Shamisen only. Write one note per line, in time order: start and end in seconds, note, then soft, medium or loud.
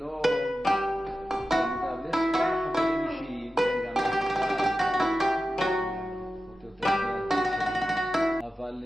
0.24 0.64 B4 medium
0.67 1.26 G4 medium
1.31 1.50 G4 soft
1.51 1.69 E4 medium
1.69 2.10 F#4 medium
2.13 2.33 E4 medium
2.35 2.73 F#4 medium
2.74 3.13 E4 medium
3.13 3.33 C4 medium
3.57 3.95 B4 medium
3.96 4.03 G4 medium
4.05 4.11 G4 soft
4.12 4.19 G4 soft
4.21 4.25 G4 soft
4.26 4.33 G4 soft
4.36 4.41 G4 soft
4.42 4.48 G4 soft
4.49 4.55 G4 soft
4.59 4.64 G4 soft
4.66 4.71 G4 soft
4.81 4.99 F#4 soft
5.02 5.19 E4 soft
5.20 5.58 G4 medium
5.61 6.42 F#4 soft
6.87 7.27 G4 soft
7.31 8.11 F#4 medium
8.14 8.41 E4 soft